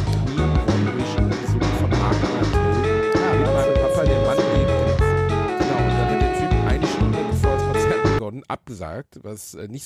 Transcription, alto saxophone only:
2.54 2.87 G#4 medium
2.85 3.48 A4 loud
3.46 4.07 C#5 loud
4.09 4.96 C#5 loud
5.01 5.28 A4 medium
5.31 5.50 G#4 medium
5.49 7.14 F#4 medium
7.43 7.72 G#4 medium
7.74 8.19 A4 loud

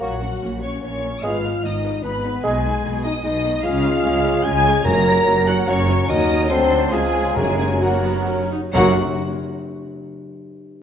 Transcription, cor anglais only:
0.02 0.16 F#4 soft
1.24 1.38 G#4 medium
2.44 2.58 G#4 medium
3.65 4.82 G#4 medium
4.85 6.06 A#4 medium
6.09 6.47 A#4 medium
6.49 6.91 A4 medium
6.92 7.37 G#4 medium
7.35 7.81 A#4 medium
7.81 8.49 A#4 medium
8.73 8.93 A#4 medium

